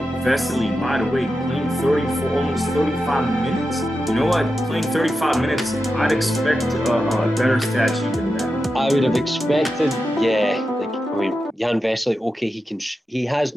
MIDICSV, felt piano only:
0, 0, Header, 1, 2, 480
1, 0, Start_track
1, 0, Tempo, 508475
1, 5, Time_signature, 4, 2, 24, 8
1, 10861, End_track
2, 0, Start_track
2, 0, Title_t, "Felt piano"
2, 0, Program_c, 0, 0
2, 7, Note_on_c, 0, 60, 77
2, 78, Note_off_c, 0, 60, 0
2, 125, Note_on_c, 0, 60, 66
2, 197, Note_off_c, 0, 60, 0
2, 249, Note_on_c, 0, 60, 73
2, 320, Note_off_c, 0, 60, 0
2, 370, Note_on_c, 0, 59, 63
2, 440, Note_off_c, 0, 59, 0
2, 491, Note_on_c, 0, 57, 75
2, 561, Note_off_c, 0, 57, 0
2, 609, Note_on_c, 0, 60, 64
2, 679, Note_off_c, 0, 60, 0
2, 730, Note_on_c, 0, 62, 66
2, 800, Note_off_c, 0, 62, 0
2, 850, Note_on_c, 0, 60, 64
2, 920, Note_off_c, 0, 60, 0
2, 967, Note_on_c, 0, 59, 72
2, 1038, Note_off_c, 0, 59, 0
2, 1083, Note_on_c, 0, 60, 64
2, 1156, Note_off_c, 0, 60, 0
2, 1207, Note_on_c, 0, 59, 68
2, 1278, Note_off_c, 0, 59, 0
2, 1325, Note_on_c, 0, 60, 60
2, 1397, Note_off_c, 0, 60, 0
2, 1449, Note_on_c, 0, 62, 72
2, 1520, Note_off_c, 0, 62, 0
2, 1570, Note_on_c, 0, 60, 67
2, 1641, Note_off_c, 0, 60, 0
2, 1690, Note_on_c, 0, 64, 69
2, 1761, Note_off_c, 0, 64, 0
2, 1813, Note_on_c, 0, 62, 70
2, 1883, Note_off_c, 0, 62, 0
2, 1933, Note_on_c, 0, 60, 75
2, 2003, Note_off_c, 0, 60, 0
2, 2053, Note_on_c, 0, 60, 67
2, 2123, Note_off_c, 0, 60, 0
2, 2170, Note_on_c, 0, 60, 69
2, 2240, Note_off_c, 0, 60, 0
2, 2292, Note_on_c, 0, 59, 60
2, 2362, Note_off_c, 0, 59, 0
2, 2410, Note_on_c, 0, 57, 73
2, 2480, Note_off_c, 0, 57, 0
2, 2529, Note_on_c, 0, 60, 65
2, 2600, Note_off_c, 0, 60, 0
2, 2653, Note_on_c, 0, 62, 69
2, 2723, Note_off_c, 0, 62, 0
2, 2769, Note_on_c, 0, 60, 66
2, 2839, Note_off_c, 0, 60, 0
2, 2890, Note_on_c, 0, 59, 73
2, 2960, Note_off_c, 0, 59, 0
2, 3013, Note_on_c, 0, 60, 68
2, 3083, Note_off_c, 0, 60, 0
2, 3132, Note_on_c, 0, 59, 70
2, 3201, Note_off_c, 0, 59, 0
2, 3248, Note_on_c, 0, 60, 60
2, 3319, Note_off_c, 0, 60, 0
2, 3361, Note_on_c, 0, 62, 77
2, 3434, Note_off_c, 0, 62, 0
2, 3491, Note_on_c, 0, 60, 66
2, 3561, Note_off_c, 0, 60, 0
2, 3607, Note_on_c, 0, 64, 65
2, 3678, Note_off_c, 0, 64, 0
2, 3729, Note_on_c, 0, 62, 67
2, 3800, Note_off_c, 0, 62, 0
2, 3852, Note_on_c, 0, 64, 78
2, 3922, Note_off_c, 0, 64, 0
2, 3968, Note_on_c, 0, 57, 62
2, 4039, Note_off_c, 0, 57, 0
2, 4087, Note_on_c, 0, 60, 70
2, 4159, Note_off_c, 0, 60, 0
2, 4208, Note_on_c, 0, 60, 67
2, 4279, Note_off_c, 0, 60, 0
2, 4321, Note_on_c, 0, 59, 71
2, 4394, Note_off_c, 0, 59, 0
2, 4445, Note_on_c, 0, 57, 68
2, 4517, Note_off_c, 0, 57, 0
2, 4568, Note_on_c, 0, 60, 69
2, 4639, Note_off_c, 0, 60, 0
2, 4692, Note_on_c, 0, 62, 70
2, 4762, Note_off_c, 0, 62, 0
2, 4811, Note_on_c, 0, 64, 72
2, 4881, Note_off_c, 0, 64, 0
2, 4932, Note_on_c, 0, 64, 65
2, 5002, Note_off_c, 0, 64, 0
2, 5049, Note_on_c, 0, 60, 69
2, 5120, Note_off_c, 0, 60, 0
2, 5167, Note_on_c, 0, 60, 64
2, 5238, Note_off_c, 0, 60, 0
2, 5287, Note_on_c, 0, 57, 74
2, 5358, Note_off_c, 0, 57, 0
2, 5408, Note_on_c, 0, 60, 68
2, 5479, Note_off_c, 0, 60, 0
2, 5528, Note_on_c, 0, 59, 71
2, 5599, Note_off_c, 0, 59, 0
2, 5646, Note_on_c, 0, 62, 72
2, 5718, Note_off_c, 0, 62, 0
2, 5768, Note_on_c, 0, 64, 83
2, 5839, Note_off_c, 0, 64, 0
2, 5888, Note_on_c, 0, 57, 71
2, 5959, Note_off_c, 0, 57, 0
2, 6004, Note_on_c, 0, 60, 76
2, 6076, Note_off_c, 0, 60, 0
2, 6124, Note_on_c, 0, 60, 66
2, 6196, Note_off_c, 0, 60, 0
2, 6247, Note_on_c, 0, 59, 78
2, 6318, Note_off_c, 0, 59, 0
2, 6363, Note_on_c, 0, 57, 69
2, 6436, Note_off_c, 0, 57, 0
2, 6481, Note_on_c, 0, 60, 72
2, 6554, Note_off_c, 0, 60, 0
2, 6601, Note_on_c, 0, 62, 72
2, 6674, Note_off_c, 0, 62, 0
2, 6717, Note_on_c, 0, 64, 72
2, 6791, Note_off_c, 0, 64, 0
2, 6844, Note_on_c, 0, 64, 69
2, 6916, Note_off_c, 0, 64, 0
2, 6960, Note_on_c, 0, 60, 77
2, 7034, Note_off_c, 0, 60, 0
2, 7085, Note_on_c, 0, 60, 66
2, 7157, Note_off_c, 0, 60, 0
2, 7202, Note_on_c, 0, 57, 80
2, 7275, Note_off_c, 0, 57, 0
2, 7327, Note_on_c, 0, 60, 68
2, 7398, Note_off_c, 0, 60, 0
2, 7444, Note_on_c, 0, 59, 73
2, 7516, Note_off_c, 0, 59, 0
2, 7565, Note_on_c, 0, 62, 78
2, 7637, Note_off_c, 0, 62, 0
2, 7682, Note_on_c, 0, 64, 92
2, 7755, Note_off_c, 0, 64, 0
2, 7799, Note_on_c, 0, 57, 74
2, 7872, Note_off_c, 0, 57, 0
2, 7922, Note_on_c, 0, 59, 78
2, 7995, Note_off_c, 0, 59, 0
2, 8047, Note_on_c, 0, 60, 75
2, 8118, Note_off_c, 0, 60, 0
2, 8160, Note_on_c, 0, 59, 86
2, 8234, Note_off_c, 0, 59, 0
2, 8283, Note_on_c, 0, 57, 72
2, 8356, Note_off_c, 0, 57, 0
2, 8406, Note_on_c, 0, 60, 72
2, 8478, Note_off_c, 0, 60, 0
2, 8520, Note_on_c, 0, 62, 72
2, 8594, Note_off_c, 0, 62, 0
2, 8642, Note_on_c, 0, 64, 82
2, 8715, Note_off_c, 0, 64, 0
2, 8755, Note_on_c, 0, 64, 74
2, 8830, Note_off_c, 0, 64, 0
2, 8876, Note_on_c, 0, 62, 79
2, 8951, Note_off_c, 0, 62, 0
2, 8998, Note_on_c, 0, 62, 73
2, 9072, Note_off_c, 0, 62, 0
2, 9118, Note_on_c, 0, 59, 81
2, 9192, Note_off_c, 0, 59, 0
2, 9240, Note_on_c, 0, 60, 75
2, 9313, Note_off_c, 0, 60, 0
2, 9363, Note_on_c, 0, 59, 80
2, 9436, Note_off_c, 0, 59, 0
2, 9480, Note_on_c, 0, 62, 78
2, 9553, Note_off_c, 0, 62, 0
2, 9598, Note_on_c, 0, 64, 97
2, 9672, Note_off_c, 0, 64, 0
2, 9719, Note_on_c, 0, 57, 81
2, 9793, Note_off_c, 0, 57, 0
2, 9838, Note_on_c, 0, 59, 79
2, 9912, Note_off_c, 0, 59, 0
2, 9959, Note_on_c, 0, 60, 76
2, 10032, Note_off_c, 0, 60, 0
2, 10084, Note_on_c, 0, 59, 90
2, 10156, Note_off_c, 0, 59, 0
2, 10207, Note_on_c, 0, 57, 79
2, 10278, Note_off_c, 0, 57, 0
2, 10323, Note_on_c, 0, 60, 78
2, 10395, Note_off_c, 0, 60, 0
2, 10443, Note_on_c, 0, 62, 80
2, 10515, Note_off_c, 0, 62, 0
2, 10562, Note_on_c, 0, 64, 87
2, 10635, Note_off_c, 0, 64, 0
2, 10685, Note_on_c, 0, 64, 80
2, 10757, Note_off_c, 0, 64, 0
2, 10807, Note_on_c, 0, 62, 77
2, 10861, Note_off_c, 0, 62, 0
2, 10861, End_track
0, 0, End_of_file